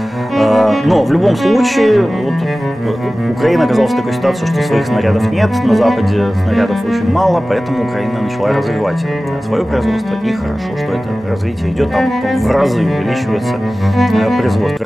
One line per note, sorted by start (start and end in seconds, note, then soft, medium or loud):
0.00 0.11 A2 medium
0.13 0.30 B2 medium
0.32 0.49 C#4 soft
0.50 0.67 B3 soft
0.70 0.86 C#4 soft
0.87 1.04 A2 soft
1.05 1.21 E3 soft
1.20 1.37 A#2 medium
1.40 1.56 C#4 soft
1.58 1.73 B3 soft
1.74 1.90 C#4 soft
1.92 2.08 A#2 soft
2.10 2.25 F#3 soft
2.26 2.42 E3 medium
2.44 2.60 D3 soft
2.61 2.78 C#3 soft
2.79 2.96 A#2 soft
2.98 3.15 B2 soft
3.17 3.34 A#2 soft
3.37 3.53 B2 medium
3.55 3.70 B3 soft
3.72 3.87 A3 medium
3.88 4.04 B3 medium
4.06 4.21 B2 medium
4.23 4.38 F#3 medium
4.39 4.54 E3 medium
4.55 4.71 D3 medium
4.70 4.86 C#3 medium
4.87 5.03 B2 medium
5.03 5.19 G2 medium
5.18 5.35 A2 soft
5.34 5.50 G2 medium
5.51 5.67 B3 medium
5.67 5.84 A3 medium
5.84 6.00 B3 medium
6.01 6.17 G2 medium
6.18 6.34 G3 soft
6.33 6.51 F#2 medium
6.53 6.69 A#3 medium
6.69 6.86 G3 soft
6.86 7.04 A#3 soft
7.05 7.22 F#2 soft
7.22 7.39 E3 soft
7.38 8.44 B2 medium
8.46 8.65 C#3 soft
8.66 8.84 D3 soft
8.85 9.04 E3 soft
9.04 9.25 D3 soft
9.24 9.45 C#3 soft
9.44 9.65 A2 soft
9.65 9.84 D2 medium
9.85 10.03 A3 soft
10.04 10.21 G3 soft
10.24 10.40 A3 soft
10.41 10.57 D2 soft
10.59 10.74 F#3 soft
10.75 10.91 D3 medium
10.91 11.07 B2 soft
11.06 11.23 A2 soft
11.25 11.40 G2 soft
11.41 11.56 F#2 soft
11.57 11.72 E2 soft
11.75 11.90 D2 medium
11.92 12.07 C4 medium
12.09 12.23 B3 medium
12.24 12.39 C4 soft
12.41 12.56 D2 medium
12.57 12.72 F#3 medium
12.73 12.88 E3 medium
12.88 13.04 D3 medium
13.07 13.22 C3 medium
13.25 13.41 A2 medium
13.42 13.59 B2 medium
13.59 13.76 A2 medium
13.77 13.94 G2 medium
13.95 14.11 B3 medium
14.12 14.28 A3 medium
14.28 14.44 B3 medium
14.46 14.61 G2 medium
14.63 14.77 D3 medium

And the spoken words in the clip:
Э, но в любом случае, вот, Украина оказалась в такой ситуации, что своих снарядов нет, на Западе снарядов очень мало, поэтому Украина начала развивать свое производство, и хорошо, что это развитие идет, там в разы увеличивается э, производство.